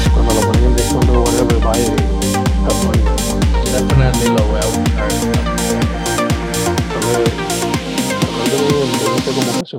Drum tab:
RD |x-x-x-x-x-x-x-x-|x-x-x-x-x-x-x---|x-x-x-x-x-x-x-x-|x-x-x-x-x-x-x---|
HH |x-oxx-oxx-oxx-ox|x-oxx-oxx-oxx-ox|x-oxx-oxx-oxx-ox|x-oxx-oxx-oxx-ox|
SD |o---o---o---o---|o--oo--ooo--o---|o---o---o---o---|o--oo--ooo--o---|
BD |o---o---o---o---|o---o---o---o---|o---o---o---o---|o---o---o---o---|

RD |x-x-x-x-x-x-x-x-|
HH |x-oxx-oxx-oxx-ox|
SD |o-o-o-o-o-o-o-o-|
BD |o---o---o---o---|